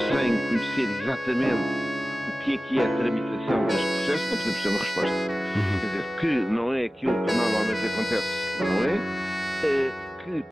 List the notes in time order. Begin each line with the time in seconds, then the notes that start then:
Already playing: G#3 D#4 F4 F#4 A#4 B4 C5
0.09 C#3 G#3 D4 F4 B4 C#5
0.55 B4
1.00 C#5
1.43 C#3 G#3 D4 E4 G#4
1.51 F4
2.76 C#3 A3 E4 F4 B4
3.48 C#3 A3 E4 F4 G4
3.66 F#3 C#4 E4 G#4 A#4 C#5
3.75 B4
4.15 B4
5.00 F#3 C#4 E4 G#4 B4
5.04 G#4
5.29 F#4
7.06 F#3 C#4 E4 G#4 A#4
7.25 F#3 C#4 E4 G#4 B4 C#5
7.73 B4
8.59 F#3 C#4 E4 G#4 C#5
8.87 F#4